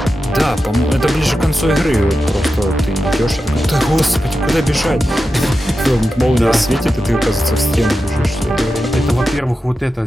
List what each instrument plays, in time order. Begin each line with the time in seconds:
Already playing: ambient pad D4 A4
0.06 detuned saw bass G1, ambient pad D5, kick, closed hi-hat
0.23 closed hi-hat, shaker
0.32 brass ensemble G3 D4 G4
0.40 snare, closed hi-hat
0.49 cross-stick, closed hi-hat
0.57 kick, closed hi-hat, shaker
0.66 cross-stick
0.73 detuned saw bass D2, closed hi-hat
0.92 detuned saw bass A1, kick, closed hi-hat, shaker
1.00 brass ensemble G3 D4 G4, closed hi-hat
1.09 detuned saw bass G1, snare, closed hi-hat
1.17 cross-stick
1.26 wobble bass A#1, closed hi-hat, shaker
1.34 shaker
1.43 detuned saw bass G1, kick, closed hi-hat
1.52 closed hi-hat
1.60 closed hi-hat, shaker
1.68 brass ensemble G3 D4 G4
1.77 snare, closed hi-hat
1.85 cross-stick, snare
1.94 detuned saw bass D2, closed hi-hat, shaker
2.02 cross-stick
2.11 closed hi-hat
2.20 snare
2.28 kick, snare, closed hi-hat, shaker
2.32 snare, closed hi-hat
2.36 snare, closed hi-hat
2.45 snare, closed hi-hat
2.54 kick
2.62 closed hi-hat, shaker
2.71 shaker
2.79 detuned saw bass G1, ambient pad F5, kick, closed hi-hat
2.96 closed hi-hat, shaker
3.05 brass ensemble G3 D4 G4
3.13 snare, closed hi-hat
3.22 cross-stick, closed hi-hat
3.30 kick, snare, closed hi-hat, shaker
3.39 cross-stick, snare
3.47 detuned saw bass D2, closed hi-hat
3.56 snare, closed hi-hat
3.64 detuned saw bass A1, kick, snare, closed hi-hat, shaker
3.73 brass ensemble G3 D4 G4, closed hi-hat
3.81 detuned saw bass G1, snare, closed hi-hat
3.90 cross-stick, snare
3.98 wobble bass A#1, snare, closed hi-hat, shaker
4.07 closed hi-hat, shaker
4.15 detuned saw bass G1, kick, closed hi-hat
4.33 closed hi-hat, shaker
4.41 brass ensemble G3 D4 G4
4.49 snare, closed hi-hat
4.58 cross-stick, snare
4.66 wobble bass F1, kick, closed hi-hat, shaker
4.75 cross-stick
4.83 closed hi-hat
5.01 kick, closed hi-hat, shaker
5.09 brass ensemble G3 D4 G4, snare, shaker
5.17 snare, closed hi-hat
5.26 kick, closed hi-hat
5.35 snare, closed hi-hat, shaker
5.43 snare, shaker
5.52 detuned saw bass G1, ambient pad D4 G4 D5, kick, closed hi-hat, crash
5.69 kick, closed hi-hat, shaker
5.77 brass ensemble G3 D4 G4
5.86 snare, closed hi-hat
5.95 cross-stick, closed hi-hat
6.03 closed hi-hat, shaker
6.12 cross-stick
6.20 detuned saw bass D2, closed hi-hat
6.37 detuned saw bass A1, kick, closed hi-hat, shaker
6.46 brass ensemble G3 D4 G4, closed hi-hat
6.53 detuned saw bass G1, snare, closed hi-hat
6.63 cross-stick
6.71 wobble bass A#1, closed hi-hat, shaker
6.80 shaker
6.88 detuned saw bass G1, kick, closed hi-hat
6.97 closed hi-hat
7.05 kick, closed hi-hat, shaker
7.14 brass ensemble G3 D4 G4
7.22 snare, closed hi-hat
7.31 cross-stick, snare
7.39 detuned saw bass D2, closed hi-hat, shaker
7.48 cross-stick
7.56 closed hi-hat
7.73 kick, snare, closed hi-hat, shaker
7.78 snare, closed hi-hat
7.81 brass ensemble G3 D4 G4, snare, closed hi-hat
7.91 snare, closed hi-hat
7.99 kick
8.08 closed hi-hat, shaker
8.16 shaker
8.25 detuned saw bass G1, kick, closed hi-hat
8.41 kick, closed hi-hat, shaker
8.50 brass ensemble G3 D4 G4
8.58 snare, closed hi-hat
8.67 cross-stick, closed hi-hat
8.75 snare, closed hi-hat, shaker
8.83 cross-stick, snare, closed hi-hat
8.93 detuned saw bass D2, snare, closed hi-hat
9.01 closed hi-hat
9.09 detuned saw bass A1, kick, closed hi-hat, shaker
9.18 brass ensemble G3 D4 G4, closed hi-hat
9.27 detuned saw bass G1, snare, closed hi-hat
9.35 cross-stick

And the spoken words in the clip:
Да, это ближе к концу игры. Вот просто вот ты идешь и такой, да господи, куда бежать? Потом молния да. светит, и ты, оказывается, в стену бежишь все это время. Это, во-первых, вот это.